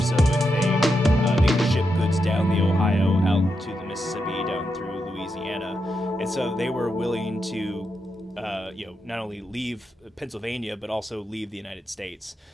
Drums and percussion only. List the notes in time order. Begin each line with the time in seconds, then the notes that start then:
0.19 kick, closed hi-hat
0.26 closed hi-hat
0.33 closed hi-hat
0.41 closed hi-hat
0.62 closed hi-hat
0.84 snare, closed hi-hat
1.05 kick, closed hi-hat
1.27 closed hi-hat
1.38 kick
1.49 snare, closed hi-hat
1.60 snare